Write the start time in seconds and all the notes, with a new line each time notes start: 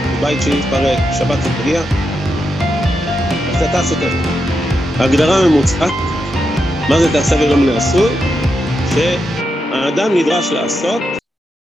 Already playing: F3 F4 A#4
0.03 C2 C3 G3, floor tom
0.27 C2 C3 F3 G3 C5
0.39 floor tom
0.50 C2 C3 F3 G3 D5, snare
0.73 G1 C3 G3 A#3 F4 F5, floor tom
0.97 C2 C3 F3 G3 F5, kick, floor tom
1.21 C2 C3 G3, mid tom
1.33 floor tom
1.43 C2 C3 G3 A#3 A#4, snare, mid tom
1.67 F1 C3 G3
1.90 G1 G2 D3 G3 F4 A#4 D5, kick, floor tom
2.14 G1 G2 D3
2.26 floor tom
2.37 G1 G2 D3 F3
2.60 D2 G2 D3 G3 F4 F5, floor tom
2.83 F2 G2 D3 F3 D5, kick, floor tom
3.07 G1 G2 D3 A#3 F5
3.18 floor tom
3.30 E1 G2 D3 G3 A#4 D5, snare
3.53 F1 F3 C4 E4 F4 A4 C5 F5, kick
3.76 F1 F3 C4 D5, floor tom
4.01 F1 F3 C4 A4
4.12 floor tom
4.24 F1 F3 C4, snare
4.47 C2 F3 C4 E4 F4, floor tom
4.70 F1 F3 C4, kick, floor tom
4.94 F1 F3 C4, mid tom
5.06 floor tom
5.17 F1 F3 C4 F4 A4, snare, mid tom
5.40 F#1 F3 C4
5.63 G1 G2 D3 G3 D4 G4 A#4, kick, floor tom
5.88 G1 G2 D3 C6
5.99 floor tom
6.11 G1 G2 D3 F3
6.34 D2 G2 D3 G3 F4 A#5, floor tom
6.56 F2 G2 D3 F3 G5, kick, floor tom
6.81 G1 G2 D3 A#3 A#5
6.92 floor tom
7.04 G1 G2 D3 G3 A#4 G5, snare
7.27 C2 C3 G3 A#3 C4 F5, kick
7.51 C2 C3 G3 D5, floor tom
7.74 C2 C3 F3 G3 F5
7.86 floor tom
7.97 C2 C3 F3 G3 D5, snare
8.21 G1 C3 G3 A#3 F4 C5, floor tom
8.43 C2 C3 F3 G3, kick, floor tom
8.67 C2 C3 G3, mid tom
8.79 floor tom
8.91 C2 C3 G3 A#3 A#4, snare, mid tom
9.14 A1 C3 G3
9.37 G2 D3 G3 A#3 D4 G4 A#4
9.60 G2 D3 G3 A#3 D4 A#4
9.83 G2 D3 G3 A#3 D4 A#4
10.06 G2 D3 G3 A#3 D4 A#4
10.29 G2 D3 G3 A#3 D4 A#4 D5
10.53 G2 D3 G3 A#3 D4 A#4
10.76 G2 D3 G3 A#3 D4 A#4
10.99 G2 D3 G3 A#3 D4 A#4 C5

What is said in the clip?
בית שהתפרק, שבת תגיע, אז אתה עשית את שלך. ההגדרה ממוצעת, מה זה תעשה ולא מן העשוי? שהאדם נדרש לעשות